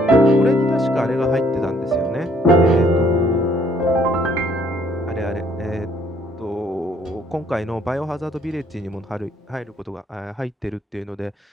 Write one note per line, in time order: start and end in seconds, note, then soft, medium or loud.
0.08 2.46 C3 soft
0.08 2.47 G3 soft
0.08 2.47 D4 soft
0.08 2.47 E4 soft
0.08 2.47 A#4 medium
0.08 2.01 E5 medium
1.22 2.22 C5 soft
1.91 2.80 D5 soft
2.45 7.00 F2 soft
2.45 7.02 E3 soft
2.45 7.01 F3 soft
2.45 7.03 G4 soft
2.45 7.03 A4 medium
2.45 7.00 F5 medium
3.80 8.31 C5 soft
3.87 8.38 E5 soft
3.95 8.46 G5 soft
4.05 8.56 C6 soft
4.14 8.65 E6 soft
4.25 8.76 G6 soft
4.37 8.88 C7 soft